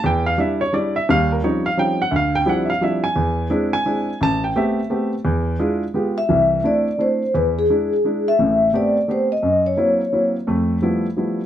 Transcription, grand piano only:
X:1
M:3/4
L:1/8
Q:"Swing" 1/4=172
K:Ephr
V:1 name="Grand piano"
g f e ^c d e | ^e ^A ^c e g ^f | [ef] g ^f [e=f] e ^g- | ^g2 z g3 |
a g e3 z | z6 | [K:C] z6 | z6 |
z6 | z6 | z6 |]
V:2 name="Grand piano"
E,,2 [G,DE] z [G,DE] z | [^D,,G,]2 [^E,G,^B,^C^D] z [E,G,B,CD] z | D,,2 [F,G,CDE] z [F,G,CDE] z | E,,2 [^G,CDE] z [G,CDE] z |
A,,,2 [A,B,CG] z [A,B,CG] z | E,,2 [^G,DEF] z [_A,B,F=G] z | [K:C] [C,,E,]2 [A,CDE] z [A,CDE] z | E,,2 [^G,DE] z [G,DE] z |
[A,,,A,,]2 [A,B,CG] z [A,B,CG] z | ^F,,2 [^F,^A,^B,E] z [F,A,B,E] z | [F,,A,]2 [F,G,A,B,E] z [F,G,A,B,E] z |]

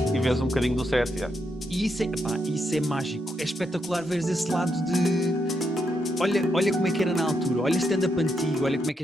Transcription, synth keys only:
X:1
M:4/4
L:1/8
Q:"Swing 16ths" 1/4=108
K:Ador
V:1 name="Synth keys"
[E,A,DF]6- [E,A,DF] [E,A,DF] | [E,A,DF]6- [E,A,DF] [E,A,DA] | [E,A,Df]6- [E,A,Df] [E,A,DF] | [E,A,Df]6- [E,A,Df] z |]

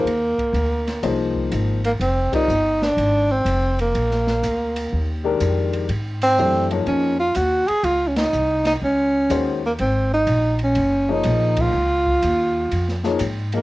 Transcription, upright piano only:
X:1
M:4/4
L:1/8
Q:"Swing" 1/4=123
K:Ablyd
V:1 name="Upright piano"
z4 [F,B,EAc]3 z | z [G,CFBd] z6 | z4 z [E,A,DGB]3 | z2 [=E,=A,DGc] [F,B,_E_A_d]2 z3 |
z6 [E,A,_D_Gc] z | z4 z [F,B,EA_d]3 | z4 z [F,B,EA_d] z [F,B,EAe] |]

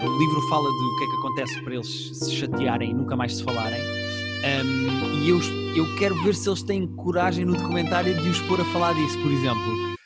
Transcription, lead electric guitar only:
X:1
M:4/4
L:1/16
Q:1/4=96
K:C
V:1 name="Lead electric guitar"
c'2 c'8 z6 | z6 ^A d6 A2 G | G8 z8 | a g e d A G E2 F8 |]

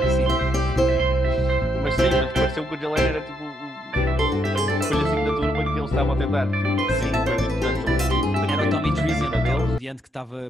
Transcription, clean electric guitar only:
X:1
M:4/4
L:1/16
Q:1/4=122
K:C
V:1 name="Clean electric guitar"
e z c' c z3 e c' z e z c z2 c | [ceg] [ceg] z [ceg] z4 [ceg] z6 z | d e c' z e c' d e d' e f d' e f d' z | z4 z d d c' c z a c z2 c z |
d e c' z e c' d e d' e f d' e f z2 |]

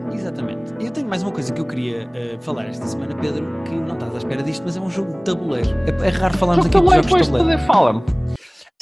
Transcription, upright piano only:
X:1
M:4/4
L:1/16
Q:"Swing 16ths" 1/4=86
K:Edor
V:1 name="Upright piano"
z4 [DB]2 [B,G] [A,F]2 z6 z | z4 [E,C] E [A,F] [CA]2 z3 [E,C] [G,E] [A,F] [G,E]- | [G,E] z12 z3 |]
V:2 name="Upright piano" clef=bass
[B,,E,A,D]2 [B,,E,A,D]6 [B,,E,A,D]4- [B,,E,A,D] z [B,,E,A,E]2 | [F,,B,,E,A,C]2 [F,,B,,E,A,B,]6 [B,,E,A,B,C]4- [B,,E,A,B,C] z3 | [B,,E,A,CD]4- [B,,E,A,CD] z [B,,E,A,D]2 [B,,E,A,C] [B,,E,A,C]4- [B,,E,A,C] z2 |]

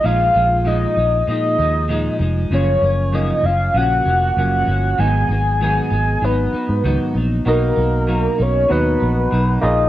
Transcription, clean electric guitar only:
X:1
M:4/4
L:1/8
Q:1/4=97
K:Blyd
V:1 name="Clean electric guitar" clef=bass
[A,,E,G,D] [E,G,D] [A,,E,G,D] [E,G,D] [A,,E,G,D] [E,G,D] [A,,E,G,D] [E,G,D] | [F,,C,E,A,C] [E,A,C] [F,,C,E,A,C] [E,A,C] [C,E,A,C] [E,A,C] [F,,C,E,A,C] [E,A,C] | [G,,D,F,B,D] [F,B,D] [G,,D,F,B,D] [F,B,D] [D,F,B,D] [F,B,D] [G,,D,F,B,D] [F,B,D] | [B,,F,A,D] [F,A,D] [B,,F,A,D] [F,A,D] [B,,F,D] [F,D] [B,,F,D] [E,G,D] |]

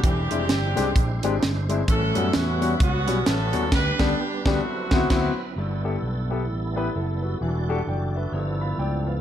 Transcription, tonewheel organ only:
X:1
M:4/4
L:1/8
Q:"Swing" 1/4=130
K:G
V:1 name="Tonewheel organ"
[G,^G,DE^B]8 | [G,^CFB]8 | [G,B,DB]4 [F,CEB]4 | [G,A,B,EA]8 |
[F,G,DFA]4 [=F,B,E_A=A]4 |]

